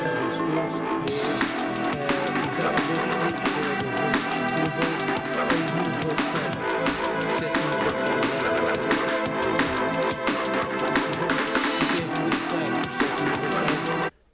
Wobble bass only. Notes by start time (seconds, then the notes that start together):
Already playing: A1
1.08 E1
2.10 G1
2.61 D2
2.78 E1
2.95 B1
3.29 E1
3.46 G1
3.80 E1
4.83 G1
5.34 D2
5.51 E1
5.68 E1
6.02 E1
6.53 A1
7.55 C2
8.06 G1
8.23 A1
8.41 E2
8.75 A1
8.92 C2
9.26 A1
10.28 C2
10.79 G1
10.96 A1
11.13 A1
11.99 E1
13.01 G1
13.52 D2
13.69 E1
13.86 B1